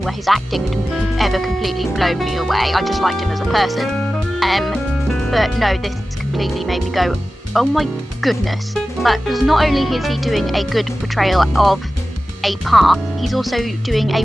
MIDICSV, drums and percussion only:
0, 0, Header, 1, 2, 480
1, 0, Start_track
1, 0, Tempo, 322754
1, 33, Time_signature, 4, 2, 24, 8
1, 21172, End_track
2, 0, Start_track
2, 0, Title_t, "Drums"
2, 40, Note_on_c, 9, 51, 64
2, 189, Note_off_c, 9, 51, 0
2, 521, Note_on_c, 9, 44, 56
2, 521, Note_on_c, 9, 51, 76
2, 670, Note_off_c, 9, 44, 0
2, 670, Note_off_c, 9, 51, 0
2, 807, Note_on_c, 9, 51, 50
2, 956, Note_off_c, 9, 51, 0
2, 996, Note_on_c, 9, 51, 62
2, 1145, Note_off_c, 9, 51, 0
2, 1292, Note_on_c, 9, 36, 85
2, 1292, Note_on_c, 9, 49, 81
2, 1441, Note_off_c, 9, 36, 0
2, 1441, Note_off_c, 9, 49, 0
2, 1469, Note_on_c, 9, 44, 53
2, 1618, Note_off_c, 9, 44, 0
2, 1639, Note_on_c, 9, 38, 28
2, 1769, Note_on_c, 9, 51, 48
2, 1788, Note_off_c, 9, 38, 0
2, 1800, Note_on_c, 9, 38, 48
2, 1917, Note_off_c, 9, 51, 0
2, 1947, Note_on_c, 9, 51, 66
2, 1948, Note_off_c, 9, 38, 0
2, 2096, Note_off_c, 9, 51, 0
2, 2250, Note_on_c, 9, 36, 51
2, 2398, Note_off_c, 9, 36, 0
2, 2433, Note_on_c, 9, 44, 63
2, 2433, Note_on_c, 9, 51, 74
2, 2581, Note_off_c, 9, 44, 0
2, 2581, Note_off_c, 9, 51, 0
2, 2729, Note_on_c, 9, 38, 56
2, 2878, Note_off_c, 9, 38, 0
2, 2910, Note_on_c, 9, 51, 62
2, 3058, Note_off_c, 9, 51, 0
2, 3393, Note_on_c, 9, 44, 69
2, 3393, Note_on_c, 9, 51, 71
2, 3542, Note_off_c, 9, 44, 0
2, 3542, Note_off_c, 9, 51, 0
2, 3686, Note_on_c, 9, 51, 48
2, 3834, Note_off_c, 9, 51, 0
2, 3867, Note_on_c, 9, 51, 62
2, 4016, Note_off_c, 9, 51, 0
2, 4345, Note_on_c, 9, 44, 66
2, 4345, Note_on_c, 9, 51, 74
2, 4494, Note_off_c, 9, 44, 0
2, 4494, Note_off_c, 9, 51, 0
2, 4637, Note_on_c, 9, 51, 75
2, 4786, Note_off_c, 9, 51, 0
2, 5121, Note_on_c, 9, 49, 78
2, 5130, Note_on_c, 9, 36, 80
2, 5270, Note_off_c, 9, 49, 0
2, 5279, Note_off_c, 9, 36, 0
2, 5304, Note_on_c, 9, 44, 66
2, 5453, Note_off_c, 9, 44, 0
2, 5615, Note_on_c, 9, 38, 58
2, 5763, Note_off_c, 9, 38, 0
2, 5785, Note_on_c, 9, 51, 59
2, 5933, Note_off_c, 9, 51, 0
2, 6276, Note_on_c, 9, 44, 65
2, 6276, Note_on_c, 9, 51, 69
2, 6424, Note_off_c, 9, 44, 0
2, 6424, Note_off_c, 9, 51, 0
2, 6572, Note_on_c, 9, 51, 70
2, 6721, Note_off_c, 9, 51, 0
2, 7057, Note_on_c, 9, 51, 66
2, 7063, Note_on_c, 9, 38, 82
2, 7206, Note_off_c, 9, 51, 0
2, 7212, Note_off_c, 9, 38, 0
2, 7235, Note_on_c, 9, 44, 54
2, 7384, Note_off_c, 9, 44, 0
2, 7414, Note_on_c, 9, 38, 27
2, 7533, Note_on_c, 9, 51, 44
2, 7562, Note_off_c, 9, 38, 0
2, 7569, Note_on_c, 9, 38, 41
2, 7682, Note_off_c, 9, 51, 0
2, 7718, Note_off_c, 9, 38, 0
2, 7721, Note_on_c, 9, 51, 61
2, 7727, Note_on_c, 9, 38, 35
2, 7870, Note_off_c, 9, 51, 0
2, 7876, Note_off_c, 9, 38, 0
2, 8021, Note_on_c, 9, 36, 50
2, 8169, Note_off_c, 9, 36, 0
2, 8205, Note_on_c, 9, 44, 50
2, 8205, Note_on_c, 9, 51, 63
2, 8354, Note_off_c, 9, 44, 0
2, 8354, Note_off_c, 9, 51, 0
2, 8503, Note_on_c, 9, 36, 46
2, 8652, Note_off_c, 9, 36, 0
2, 8686, Note_on_c, 9, 51, 60
2, 8835, Note_off_c, 9, 51, 0
2, 9171, Note_on_c, 9, 44, 60
2, 9171, Note_on_c, 9, 51, 68
2, 9320, Note_off_c, 9, 44, 0
2, 9320, Note_off_c, 9, 51, 0
2, 9654, Note_on_c, 9, 51, 60
2, 9660, Note_on_c, 9, 38, 37
2, 9803, Note_off_c, 9, 51, 0
2, 9809, Note_off_c, 9, 38, 0
2, 9948, Note_on_c, 9, 36, 56
2, 10096, Note_off_c, 9, 36, 0
2, 10130, Note_on_c, 9, 44, 58
2, 10130, Note_on_c, 9, 51, 66
2, 10279, Note_off_c, 9, 44, 0
2, 10279, Note_off_c, 9, 51, 0
2, 10431, Note_on_c, 9, 36, 58
2, 10434, Note_on_c, 9, 51, 48
2, 10580, Note_off_c, 9, 36, 0
2, 10582, Note_off_c, 9, 51, 0
2, 10622, Note_on_c, 9, 51, 57
2, 10771, Note_off_c, 9, 51, 0
2, 11103, Note_on_c, 9, 44, 56
2, 11103, Note_on_c, 9, 51, 66
2, 11251, Note_off_c, 9, 44, 0
2, 11251, Note_off_c, 9, 51, 0
2, 11400, Note_on_c, 9, 51, 48
2, 11548, Note_off_c, 9, 51, 0
2, 11590, Note_on_c, 9, 51, 61
2, 11739, Note_off_c, 9, 51, 0
2, 11883, Note_on_c, 9, 51, 44
2, 12032, Note_off_c, 9, 51, 0
2, 12067, Note_on_c, 9, 44, 62
2, 12067, Note_on_c, 9, 51, 73
2, 12216, Note_off_c, 9, 44, 0
2, 12216, Note_off_c, 9, 51, 0
2, 12364, Note_on_c, 9, 51, 46
2, 12370, Note_on_c, 9, 38, 56
2, 12513, Note_off_c, 9, 51, 0
2, 12519, Note_off_c, 9, 38, 0
2, 12546, Note_on_c, 9, 51, 57
2, 12695, Note_off_c, 9, 51, 0
2, 13024, Note_on_c, 9, 44, 54
2, 13024, Note_on_c, 9, 51, 68
2, 13173, Note_off_c, 9, 44, 0
2, 13173, Note_off_c, 9, 51, 0
2, 13202, Note_on_c, 9, 38, 27
2, 13330, Note_on_c, 9, 51, 44
2, 13350, Note_off_c, 9, 38, 0
2, 13361, Note_on_c, 9, 38, 46
2, 13479, Note_off_c, 9, 51, 0
2, 13509, Note_off_c, 9, 38, 0
2, 13514, Note_on_c, 9, 51, 63
2, 13663, Note_off_c, 9, 51, 0
2, 13984, Note_on_c, 9, 44, 50
2, 13984, Note_on_c, 9, 51, 72
2, 14132, Note_off_c, 9, 44, 0
2, 14132, Note_off_c, 9, 51, 0
2, 14279, Note_on_c, 9, 36, 89
2, 14280, Note_on_c, 9, 49, 84
2, 14428, Note_off_c, 9, 36, 0
2, 14428, Note_off_c, 9, 49, 0
2, 14942, Note_on_c, 9, 44, 59
2, 14942, Note_on_c, 9, 51, 70
2, 15091, Note_off_c, 9, 44, 0
2, 15091, Note_off_c, 9, 51, 0
2, 15108, Note_on_c, 9, 38, 29
2, 15257, Note_off_c, 9, 38, 0
2, 15262, Note_on_c, 9, 38, 44
2, 15411, Note_off_c, 9, 38, 0
2, 15411, Note_on_c, 9, 51, 64
2, 15560, Note_off_c, 9, 51, 0
2, 15886, Note_on_c, 9, 44, 54
2, 15886, Note_on_c, 9, 51, 73
2, 16035, Note_off_c, 9, 44, 0
2, 16035, Note_off_c, 9, 51, 0
2, 16180, Note_on_c, 9, 51, 51
2, 16186, Note_on_c, 9, 38, 46
2, 16328, Note_off_c, 9, 51, 0
2, 16334, Note_off_c, 9, 38, 0
2, 16362, Note_on_c, 9, 51, 62
2, 16510, Note_off_c, 9, 51, 0
2, 16836, Note_on_c, 9, 44, 64
2, 16836, Note_on_c, 9, 51, 80
2, 16984, Note_off_c, 9, 44, 0
2, 16984, Note_off_c, 9, 51, 0
2, 17145, Note_on_c, 9, 38, 46
2, 17293, Note_off_c, 9, 38, 0
2, 17320, Note_on_c, 9, 51, 66
2, 17326, Note_on_c, 9, 38, 41
2, 17469, Note_off_c, 9, 51, 0
2, 17474, Note_off_c, 9, 38, 0
2, 17615, Note_on_c, 9, 36, 59
2, 17763, Note_off_c, 9, 36, 0
2, 17797, Note_on_c, 9, 44, 66
2, 17797, Note_on_c, 9, 51, 69
2, 17803, Note_on_c, 9, 38, 38
2, 17946, Note_off_c, 9, 44, 0
2, 17946, Note_off_c, 9, 51, 0
2, 17952, Note_off_c, 9, 38, 0
2, 18082, Note_on_c, 9, 51, 52
2, 18095, Note_on_c, 9, 36, 61
2, 18231, Note_off_c, 9, 51, 0
2, 18244, Note_off_c, 9, 36, 0
2, 18278, Note_on_c, 9, 51, 65
2, 18427, Note_off_c, 9, 51, 0
2, 18753, Note_on_c, 9, 44, 61
2, 18753, Note_on_c, 9, 51, 74
2, 18901, Note_off_c, 9, 44, 0
2, 18901, Note_off_c, 9, 51, 0
2, 19052, Note_on_c, 9, 51, 48
2, 19057, Note_on_c, 9, 36, 51
2, 19201, Note_off_c, 9, 51, 0
2, 19206, Note_off_c, 9, 36, 0
2, 19244, Note_on_c, 9, 51, 65
2, 19392, Note_off_c, 9, 51, 0
2, 19721, Note_on_c, 9, 44, 66
2, 19721, Note_on_c, 9, 51, 74
2, 19870, Note_off_c, 9, 44, 0
2, 19870, Note_off_c, 9, 51, 0
2, 20016, Note_on_c, 9, 51, 49
2, 20022, Note_on_c, 9, 38, 61
2, 20165, Note_off_c, 9, 51, 0
2, 20171, Note_off_c, 9, 38, 0
2, 20203, Note_on_c, 9, 51, 63
2, 20351, Note_off_c, 9, 51, 0
2, 20688, Note_on_c, 9, 44, 54
2, 20837, Note_off_c, 9, 44, 0
2, 20837, Note_on_c, 9, 43, 64
2, 20985, Note_off_c, 9, 43, 0
2, 21005, Note_on_c, 9, 43, 87
2, 21153, Note_off_c, 9, 43, 0
2, 21172, End_track
0, 0, End_of_file